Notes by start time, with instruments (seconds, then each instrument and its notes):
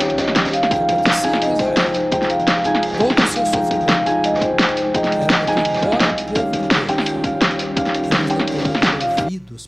Already playing: 808-style bass D#1, felt piano D#3 C#4 G4 F5 G5, ambient pad G3 C#4 F4, vibraphone C#5
0.00 snare, closed hi-hat
0.10 808-style bass C#2, closed hi-hat
0.17 felt piano D#3 C#4 G4 D#5, kick, snare, closed hi-hat
0.27 808-style bass A#1, snare
0.35 snare, closed hi-hat
0.45 808-style bass D#1, snare, closed hi-hat
0.53 vibraphone F5, closed hi-hat, open hi-hat
0.63 snare, closed hi-hat
0.70 808-style bass F1, felt piano F3 D#4 G#4 G5, ambient pad G#3 D#4, kick, closed hi-hat
0.89 kick, closed hi-hat
0.98 808-style bass F1, closed hi-hat
1.06 snare, closed hi-hat
1.23 808-style bass F1, felt piano F3 D#4 G#4 G#5, closed hi-hat, open hi-hat
1.33 snare
1.42 vibraphone D#5, closed hi-hat
1.51 808-style bass F1
1.58 felt piano F3 D#4 G#4 G5, vibraphone C5, kick, closed hi-hat
1.69 808-style bass F1
1.76 snare, closed hi-hat
1.86 808-style bass F1, closed hi-hat
1.94 snare, closed hi-hat, open hi-hat
2.11 808-style bass F1, felt piano F3 D#4 G#4 G5, vibraphone C5, kick, closed hi-hat
2.22 snare, closed hi-hat
2.29 vibraphone F5, closed hi-hat
2.39 808-style bass F1, closed hi-hat
2.47 snare, closed hi-hat
2.56 snare
2.64 808-style bass F1, felt piano F3 D#4 G#4 G#5, closed hi-hat, open hi-hat
2.75 snare
2.83 closed hi-hat, open hi-hat
2.92 808-style bass F1, snare
2.99 felt piano F3 D#4 G#4 G5, kick, closed hi-hat
3.10 808-style bass F1, snare
3.18 snare, closed hi-hat
3.27 808-style bass F1, kick, closed hi-hat
3.36 vibraphone F5, closed hi-hat, open hi-hat
3.45 closed hi-hat
3.52 808-style bass F1, felt piano F3 D#4 G#4 G5, kick, closed hi-hat
3.71 kick, closed hi-hat
3.80 808-style bass F1, closed hi-hat
3.88 snare, closed hi-hat
4.05 808-style bass F1, felt piano F3 D#4 G#4 G#5, closed hi-hat, open hi-hat
4.24 vibraphone D#5, closed hi-hat
4.33 808-style bass F1, snare
4.40 felt piano F3 D#4 G#4 G5, vibraphone C5, kick, closed hi-hat
4.51 808-style bass F1
4.59 snare, closed hi-hat
4.69 808-style bass F1, closed hi-hat
4.77 snare, closed hi-hat, open hi-hat
4.93 808-style bass F1, felt piano F3 D#4 G#4 G5, vibraphone D#5, kick, closed hi-hat
5.04 snare, closed hi-hat
5.12 closed hi-hat
5.21 808-style bass F1, closed hi-hat
5.30 snare, closed hi-hat
5.39 snare
5.47 808-style bass F1, felt piano F3 D#4 G#4 G#5, closed hi-hat, open hi-hat
5.57 snare
5.65 closed hi-hat, open hi-hat
5.74 808-style bass F1, snare, closed hi-hat
5.82 felt piano F3 D#4 G#4 F5, kick, closed hi-hat
5.92 808-style bass F1, snare
6.00 snare, closed hi-hat
6.10 808-style bass C2, kick, closed hi-hat
6.18 closed hi-hat, open hi-hat
6.28 closed hi-hat
6.34 808-style bass D#1, felt piano D#3 C#4 G4 F5, ambient pad G3 C#4 F4, kick, closed hi-hat
6.53 kick, closed hi-hat
6.63 808-style bass D#1, closed hi-hat
6.71 snare, closed hi-hat
6.88 808-style bass D#1, felt piano D#3 C#4 G4 G5, closed hi-hat, open hi-hat
6.98 snare
7.06 closed hi-hat
7.16 808-style bass D#1
7.23 felt piano D#3 C#4 G4 F5, kick, closed hi-hat
7.33 808-style bass D#1
7.41 snare, closed hi-hat
7.51 808-style bass D#1, closed hi-hat
7.58 snare, closed hi-hat, open hi-hat
7.76 808-style bass D#1, felt piano D#3 C#4 G4 F5, kick, closed hi-hat
7.85 snare, closed hi-hat
7.94 closed hi-hat
8.03 808-style bass D#1, closed hi-hat
8.12 snare, closed hi-hat
8.21 snare
8.29 808-style bass D#1, felt piano D#3 C#4 G4 G5, closed hi-hat, open hi-hat
8.39 snare
8.48 closed hi-hat, open hi-hat
8.57 808-style bass D#1, snare
8.64 felt piano D#3 C#4 G4 F5, kick, closed hi-hat
8.75 808-style bass D#1, snare
8.82 snare, closed hi-hat
8.92 808-style bass D#1, kick, closed hi-hat
9.00 vibraphone F5, closed hi-hat, open hi-hat
9.10 closed hi-hat
9.17 808-style bass D#1, felt piano D#3 C#4 G4 F5, kick, closed hi-hat